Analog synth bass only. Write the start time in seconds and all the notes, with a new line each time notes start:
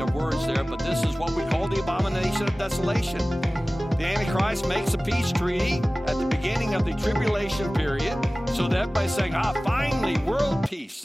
0.31 F1
0.79 F1
1.27 F1
1.75 F1
2.23 F1
2.71 F1
3.19 C2
3.67 G1
4.15 F1
4.63 F1
5.11 F2
5.59 C2
6.07 F1
6.55 F1
7.03 C2
7.51 G1
7.99 F1
8.47 F1
8.95 F2
9.43 F1
9.91 F1
10.39 F1